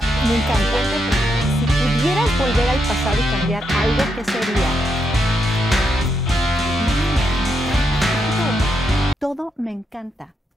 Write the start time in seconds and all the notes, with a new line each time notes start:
Already playing: D2 D3
0.00 A3 D4
0.25 crash
0.54 G2 G3 D4 G4, kick, crash
0.84 crash
1.12 A#2 A#3 F4 A#4, kick, snare, crash
1.41 D2 D3 A3, crash
1.69 D3 D4 A4 D5, kick, crash
1.99 snare, crash
2.25 F2 F3 C4 F4, kick, crash
2.54 D2 D3 A3 D4, kick, crash
2.84 crash
3.12 C3 C4 G4 C5, kick, crash
3.40 muted distorted electric guitar stroke, muted overdriven electric guitar stroke, muted picked electric bass stroke, high tom
3.69 D2 D3 A3 D4, snare
3.84 kick
3.99 snare
4.28 snare
4.42 snare
4.55 F1 F2 C3 F3, kick, crash
4.85 crash
5.12 A1 A2 E3 A3, kick, crash
5.43 crash
5.71 C2 C3 G3 C4, kick, snare, crash
6.00 F1 F2 C3, crash
6.29 F2 F3 C4 F4, kick, crash
6.59 snare, crash
6.87 G1 G2 D3 G3, kick, crash
7.16 F1 F2 C3 F3, kick, crash
7.45 crash
7.74 D2 D3 A3 D4, kick, crash
8.02 A1 A2 E3 A3, snare, crash
8.32 crash
8.60 F1 F2 C3 F3, kick, crash
8.89 G1 G2 D3 G3, kick, snare, crash